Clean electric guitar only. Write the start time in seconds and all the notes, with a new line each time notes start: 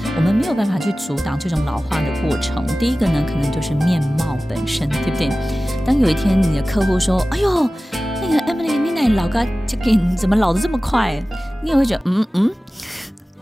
0.03 A3 C4 D4
0.08 F4
1.91 A3 C4 D4
1.96 F4
3.03 A3 C4 E4
3.08 G4
4.91 A3 C4 E4
4.96 G4
6.03 A3 C4 E4
6.09 G4
7.92 A3 C4 E4 A4
8.67 A3 C4 E4 G4
9.04 G#3 C4 D#4
9.09 F4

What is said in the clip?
我们没有办法去阻挡这种老化的过程。第一个呢，可能就是面貌本身，对不对？当有一天你的客户说：“哎呦，那个 Emily，你那老哥就给你怎么老得这么快？” 你也会觉得：“嗯嗯，